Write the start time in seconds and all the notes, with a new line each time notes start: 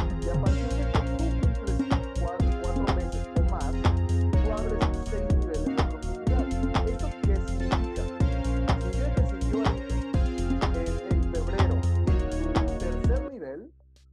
Already playing: F1 C4 F4 G#4 A#5
0.10 closed hi-hat, mid tom
0.22 F1, open hi-hat
0.34 closed hi-hat, mid tom
0.46 A#1 C#4 A#4 C5 F5, kick, closed hi-hat, crash
0.58 closed hi-hat
0.70 A#1, open hi-hat
0.83 closed hi-hat
0.94 A#1, kick, clap, closed hi-hat
1.07 open hi-hat
1.19 A#1 C#4 A#4 C5 F5, open hi-hat
1.31 closed hi-hat
1.43 A#1, kick, closed hi-hat
1.55 closed hi-hat
1.67 A#1, open hi-hat
1.79 C#4 A#4 C5 A#5, closed hi-hat, high conga
1.91 A#1, kick, clap, closed hi-hat
2.03 closed hi-hat
2.15 A#1, open hi-hat
2.28 closed hi-hat
2.40 F1 C4 F4 G#4 F5, kick, closed hi-hat
2.52 closed hi-hat
2.64 F1, open hi-hat
2.76 closed hi-hat, high conga
2.88 F1, kick, clap, closed hi-hat
3.00 open hi-hat
3.12 F1 C4 F4 G#4 F5, open hi-hat
3.24 closed hi-hat
3.36 F1, kick, closed hi-hat
3.49 closed hi-hat
3.61 F1, open hi-hat
3.73 C4 F4 G#4 A#5, closed hi-hat
3.85 F2, kick, clap, closed hi-hat
3.97 closed hi-hat
4.09 F2, open hi-hat
4.21 closed hi-hat
4.33 D#1 A#3 D#4 F#4 C#5, kick, closed hi-hat
4.45 closed hi-hat
4.57 D#1, open hi-hat
4.69 closed hi-hat
4.82 D#1, kick, clap, closed hi-hat
4.94 open hi-hat
5.06 D#1 A#3 D#4 F#4 C#5, open hi-hat
5.18 closed hi-hat
5.30 D#1, kick, closed hi-hat
5.42 closed hi-hat
5.54 D#1, open hi-hat
5.66 A#3 D#4 F#4 F5, closed hi-hat, high conga
5.78 D#1, kick, clap, closed hi-hat
5.91 closed hi-hat
6.02 D#1, open hi-hat
6.15 closed hi-hat
6.27 F1 C4 F4 A4 F5, kick, closed hi-hat
6.39 closed hi-hat, high conga
6.51 F1, open hi-hat
6.63 closed hi-hat, high conga
6.75 F1, kick, clap, closed hi-hat
6.87 open hi-hat
6.99 F1 C4 F4 A4 F5, open hi-hat
7.11 closed hi-hat
7.23 F1, kick, closed hi-hat
7.36 closed hi-hat
7.48 F1, open hi-hat
7.60 C4 F4 A4 A5, closed hi-hat
7.72 F1, kick, clap, closed hi-hat
7.84 closed hi-hat
7.96 F1, open hi-hat
8.08 closed hi-hat
8.20 A#1 C#4 A#4 C5 F5, kick, closed hi-hat
8.32 closed hi-hat
8.45 A#1, open hi-hat
8.57 closed hi-hat
8.69 A#1, kick, clap, closed hi-hat
8.81 open hi-hat
8.93 A#1 C#4 A#4 C5 F5, open hi-hat
9.05 closed hi-hat
9.17 A#1, kick, closed hi-hat
9.29 closed hi-hat
9.41 A#1, open hi-hat
9.53 C#4 A#4 C5 A#5, closed hi-hat, high conga
9.65 A#1, kick, clap, closed hi-hat
9.77 closed hi-hat
9.90 A#1, open hi-hat
10.02 closed hi-hat
10.14 F1 C4 F4 G#4 F5, kick, closed hi-hat
10.26 closed hi-hat
10.38 F1, open hi-hat
10.50 closed hi-hat, high conga
10.62 F1, kick, clap, closed hi-hat
10.74 open hi-hat
10.86 F1 C4 F4 G#4 F5, open hi-hat
10.98 closed hi-hat
11.11 F1, kick, closed hi-hat
11.23 closed hi-hat
11.35 F1, open hi-hat
11.47 C4 F4 G#4 A#5, closed hi-hat
11.59 F2, kick, clap, closed hi-hat
11.71 closed hi-hat
11.83 F2, open hi-hat
11.95 closed hi-hat
12.07 D#1 A#3 D#4 F#4 C#5, kick, closed hi-hat
12.20 closed hi-hat
12.32 D#1, open hi-hat
12.44 closed hi-hat
12.56 D#1, kick, clap, closed hi-hat
12.68 open hi-hat
12.80 D#1 A#3 D#4 F#4 C#5, open hi-hat
12.92 closed hi-hat
13.04 D#1, kick, closed hi-hat
13.16 closed hi-hat